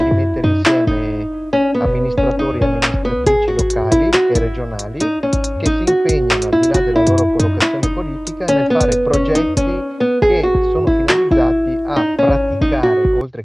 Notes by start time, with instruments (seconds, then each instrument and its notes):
0.00 808-style bass C#2, nylon-string guitar E4
0.11 808-style bass F#2
0.33 808-style bass E1
0.44 808-style bass F#2, nylon-string guitar D#4
0.66 nylon-string guitar E4, clap
0.87 808-style bass F#1, nylon-string guitar D#4
1.53 nylon-string guitar C#4
1.74 nylon-string guitar B3
1.85 808-style bass F#1
2.07 808-style bass E1
2.17 808-style bass F#1, nylon-string guitar C#4
2.39 nylon-string guitar D#4
2.50 808-style bass F#2
2.61 808-style bass F#1, nylon-string guitar C#4
2.83 808-style bass G#1, clap
2.94 808-style bass F#1
3.05 nylon-string guitar B3
3.16 808-style bass C#2
3.26 808-style bass G#1, nylon-string guitar G#4, closed hi-hat
3.48 nylon-string guitar F#4
3.59 808-style bass G#1, closed hi-hat
3.70 closed hi-hat
3.81 808-style bass G#2
3.91 808-style bass G#1, nylon-string guitar E4, closed hi-hat
4.13 nylon-string guitar F#4, clap, closed hi-hat
4.35 808-style bass G#1, nylon-string guitar E4, closed hi-hat
4.79 closed hi-hat
5.00 808-style bass G#2, nylon-string guitar D#4, closed hi-hat
5.17 808-style bass G#1
5.23 nylon-string guitar C#4
5.33 808-style bass G#1, closed hi-hat
5.44 closed hi-hat
5.55 808-style bass G#2
5.66 808-style bass G#1, nylon-string guitar D#4, closed hi-hat
5.87 nylon-string guitar F#4, closed hi-hat
6.09 808-style bass G#1, closed hi-hat
6.31 clap
6.42 closed hi-hat
6.53 808-style bass G#2, nylon-string guitar E4
6.63 808-style bass G#1, closed hi-hat
6.74 808-style bass F#1, nylon-string guitar F#4, closed hi-hat
6.96 808-style bass C#2, nylon-string guitar E4
7.07 808-style bass F#2, closed hi-hat
7.18 closed hi-hat
7.29 808-style bass E1
7.39 808-style bass F#2, nylon-string guitar D#4, closed hi-hat
7.61 nylon-string guitar E4, clap, closed hi-hat
7.83 808-style bass F#1, nylon-string guitar D#4, closed hi-hat
8.27 closed hi-hat
8.48 nylon-string guitar C#4, closed hi-hat
8.70 nylon-string guitar B3
8.81 808-style bass F#1, closed hi-hat
8.92 closed hi-hat
9.03 808-style bass E1
9.13 808-style bass F#1, nylon-string guitar C#4, closed hi-hat
9.35 nylon-string guitar D#4, closed hi-hat
9.46 808-style bass F#2
9.57 808-style bass F#1, nylon-string guitar C#4, closed hi-hat
10.00 nylon-string guitar B3
10.22 808-style bass G#1, nylon-string guitar G#4
10.43 nylon-string guitar F#4
10.55 808-style bass G#1
10.76 808-style bass G#2
10.87 808-style bass G#1, nylon-string guitar E4
11.09 nylon-string guitar F#4, clap
11.31 808-style bass G#1, nylon-string guitar E4
11.96 808-style bass G#2, nylon-string guitar D#4
12.12 808-style bass G#1
12.19 nylon-string guitar C#4
12.29 808-style bass G#1
12.50 808-style bass G#2
12.61 808-style bass G#1, nylon-string guitar D#4
12.83 nylon-string guitar F#4
13.05 808-style bass G#1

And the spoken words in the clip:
di mettere insieme amministratori e amministratrici locali e regionali che si impegnano, al di là della loro collocazione politica, nel fare progetti che sono finalizzati a praticare, oltre